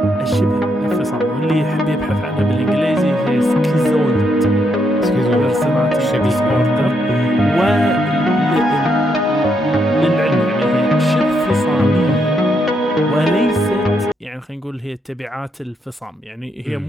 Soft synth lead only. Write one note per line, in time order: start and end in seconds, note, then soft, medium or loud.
0.00 0.34 D#5 loud
0.32 0.91 B4 medium
2.67 2.98 D#5 loud
2.97 3.28 C#5 loud
3.26 3.87 B4 loud
3.85 4.45 A#4 loud
4.44 4.75 B4 medium
4.73 5.04 C#5 medium
5.03 5.63 B4 loud
5.62 5.93 D#5 loud
5.91 6.20 C#5 medium
6.21 7.05 D#5 medium
7.38 8.28 F5 loud
8.26 8.55 F#5 loud
8.56 8.87 G#5 loud
8.85 9.16 F5 loud
9.15 9.45 D#5 loud
9.44 10.61 C#5 loud
10.61 11.51 D#5 loud
11.50 12.10 B4 loud
12.09 12.69 D#5 loud
12.68 12.98 B4 medium
12.97 13.28 A#4 medium
13.26 14.12 G#4 medium